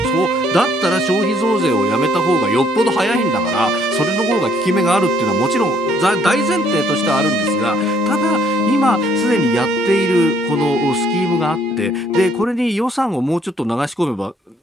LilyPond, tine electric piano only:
\new Staff \with { instrumentName = "Tine electric piano" } { \time 4/4 \key c \minor \tempo 4 = 77 c'8 g'8 c'8 g'8 c'8 g'8 c'8 g'8 | bes8 f'8 g'8 f'8 bes8 g'8 f'8 g'8 | aes8 ees'8 aes8 ees'8 aes8 ees'8 aes8 ees'8 | bes8 f'8 bes8 f'8 bes8 f'8 bes8 f'8 | }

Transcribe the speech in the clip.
そう、だったら消費増税をやめた方がよっぽど早いんだから、それの方が効き目があるっていうのはもちろん大前提としてはあるんですが、ただ、今、すでにやっているこのスキームがあって、で、これに予算をもうちょっと流し込めば、